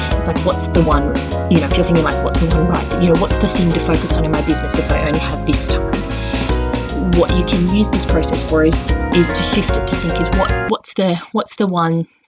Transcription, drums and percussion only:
0.11 kick, closed hi-hat
0.36 snare, closed hi-hat
0.51 closed hi-hat
0.75 kick, snare, closed hi-hat
0.91 kick, closed hi-hat
1.15 snare, closed hi-hat
1.31 closed hi-hat
1.55 snare, closed hi-hat
1.71 kick, closed hi-hat
1.95 snare, closed hi-hat
2.11 closed hi-hat
2.35 kick, snare, closed hi-hat
2.50 kick, closed hi-hat
2.75 snare, closed hi-hat
2.91 closed hi-hat
3.15 snare, closed hi-hat
3.31 kick, closed hi-hat
3.55 snare, closed hi-hat
3.70 closed hi-hat
3.94 kick, snare, closed hi-hat
4.09 kick, closed hi-hat
4.33 snare, closed hi-hat
4.50 closed hi-hat
4.74 snare, closed hi-hat
4.89 kick, closed hi-hat
5.14 snare, closed hi-hat
5.29 closed hi-hat
5.53 kick, snare, closed hi-hat
5.69 kick, closed hi-hat
5.93 snare, closed hi-hat
6.10 snare
6.33 snare
6.41 snare
6.49 kick, splash
6.73 snare, closed hi-hat
6.89 closed hi-hat
7.13 kick, snare, closed hi-hat
7.28 kick, closed hi-hat
7.52 snare, closed hi-hat
7.69 closed hi-hat
7.93 snare, closed hi-hat
8.09 kick, closed hi-hat
8.33 snare, closed hi-hat
8.48 closed hi-hat
8.73 kick, snare, closed hi-hat
8.88 kick, closed hi-hat
9.12 snare, closed hi-hat
9.29 closed hi-hat
9.52 snare, closed hi-hat
9.68 kick, closed hi-hat
9.93 snare, closed hi-hat
10.09 closed hi-hat
10.32 kick, snare, closed hi-hat
10.48 kick, closed hi-hat

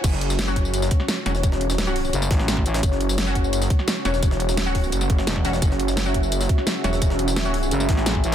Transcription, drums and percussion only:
0.04 kick, closed hi-hat, tambourine, crash
0.13 snare
0.21 closed hi-hat
0.30 snare, tambourine
0.39 snare, closed hi-hat, tambourine
0.48 tambourine
0.56 kick, closed hi-hat
0.65 tambourine
0.74 closed hi-hat, tambourine
0.82 snare, tambourine
0.91 kick, closed hi-hat
1.00 snare
1.08 snare, closed hi-hat, tambourine
1.26 snare, closed hi-hat, tambourine
1.35 snare, tambourine
1.43 kick, closed hi-hat, tambourine
1.52 snare
1.61 closed hi-hat
1.70 snare, tambourine
1.78 snare, closed hi-hat, tambourine
1.87 tambourine
1.96 closed hi-hat, open hi-hat
2.05 tambourine
2.13 closed hi-hat, tambourine
2.22 snare, tambourine
2.31 kick, snare, closed hi-hat
2.39 snare
2.48 snare, closed hi-hat, tambourine
2.57 kick, snare
2.66 closed hi-hat, tambourine
2.74 snare, closed hi-hat, tambourine
2.83 kick, closed hi-hat, tambourine
2.92 snare
3.00 closed hi-hat
3.09 snare, tambourine
3.18 snare, closed hi-hat, tambourine
3.27 tambourine
3.35 kick, closed hi-hat
3.44 tambourine
3.53 closed hi-hat, tambourine
3.62 snare, tambourine
3.70 kick, closed hi-hat
3.79 snare
3.88 snare, closed hi-hat, tambourine
4.05 snare, closed hi-hat, tambourine
4.14 snare, tambourine
4.23 kick, closed hi-hat, tambourine
4.31 snare
4.40 closed hi-hat
4.49 snare, tambourine
4.57 snare, closed hi-hat, tambourine
4.66 tambourine
4.75 kick, closed hi-hat, open hi-hat
4.84 tambourine
4.92 closed hi-hat, tambourine
5.01 snare, tambourine
5.10 kick, closed hi-hat
5.18 snare
5.27 snare, closed hi-hat, tambourine
5.36 kick, snare
5.45 snare, closed hi-hat, tambourine
5.53 snare, tambourine
5.62 kick, closed hi-hat, tambourine
5.71 snare
5.80 closed hi-hat
5.88 snare, tambourine
5.97 snare, closed hi-hat, tambourine
6.06 tambourine
6.14 kick, closed hi-hat
6.23 tambourine
6.32 closed hi-hat, tambourine
6.41 snare, tambourine
6.49 kick, closed hi-hat
6.58 snare
6.67 snare, closed hi-hat, tambourine
6.84 snare, closed hi-hat, tambourine
6.93 snare, tambourine
7.02 kick, closed hi-hat, tambourine
7.10 snare
7.19 closed hi-hat
7.28 snare, tambourine
7.36 snare, closed hi-hat, tambourine
7.45 tambourine
7.54 closed hi-hat, open hi-hat
7.63 tambourine
7.71 closed hi-hat, tambourine
7.80 snare, tambourine
7.89 kick, snare, closed hi-hat
7.97 snare
8.06 snare, closed hi-hat, tambourine
8.15 kick, snare
8.24 closed hi-hat, tambourine

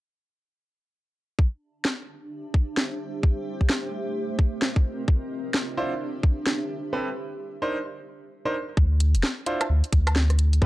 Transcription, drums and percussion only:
1.39 kick
1.85 snare
2.54 kick
2.77 snare
3.23 kick
3.61 kick
3.70 snare
4.39 kick
4.62 snare
4.76 kick
5.08 kick
5.54 snare
6.23 kick
6.46 snare
8.77 kick
9.00 closed hi-hat
9.15 closed hi-hat
9.23 snare
9.46 closed hi-hat
9.61 cross-stick, closed hi-hat, high woodblock
9.84 closed hi-hat
9.93 kick, closed hi-hat
10.07 cross-stick, closed hi-hat, high woodblock
10.16 snare
10.30 cross-stick, closed hi-hat
10.39 closed hi-hat
10.53 closed hi-hat
10.62 kick

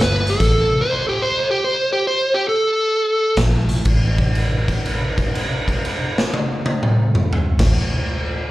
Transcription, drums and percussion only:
0.00 snare, closed hi-hat
0.27 closed hi-hat
0.40 kick, closed hi-hat, crash
3.37 kick, snare, closed hi-hat
3.69 closed hi-hat
3.85 kick, crash
4.18 kick, crash
4.35 crash
4.68 kick, crash
4.85 crash
5.18 kick, crash
5.35 crash
5.68 kick, crash
5.85 crash
6.18 snare
6.34 high tom
6.66 high tom
6.83 mid tom
7.15 mid tom
7.33 floor tom
7.59 kick, snare, crash

